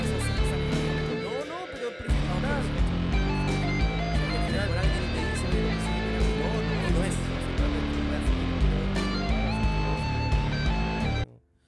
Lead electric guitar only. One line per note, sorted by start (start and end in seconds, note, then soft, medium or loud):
0.04 0.20 A4 medium
0.21 0.37 G4 loud
0.38 0.71 A4 loud
0.73 1.39 A4 loud
3.14 3.29 G5 loud
3.30 3.47 A5 medium
3.47 3.63 G5 medium
3.63 3.80 F5 medium
3.79 3.97 G5 medium
4.00 4.15 F5 loud
4.15 4.30 D5 medium
4.30 4.48 F5 medium
4.48 4.65 D5 medium
4.65 4.82 C5 loud
4.83 4.99 D5 medium
4.99 5.16 C5 loud
5.17 5.34 A4 medium
5.36 5.52 C5 medium
5.52 5.69 A4 medium
5.71 5.86 G4 loud
5.86 6.19 A4 loud
6.20 6.87 A4 loud
8.96 9.14 D5 loud
9.14 9.30 F5 medium
9.30 9.46 G5 medium
9.47 10.47 A5 loud
10.52 10.70 G5 medium
10.70 11.02 A5 loud
11.05 11.24 G5 medium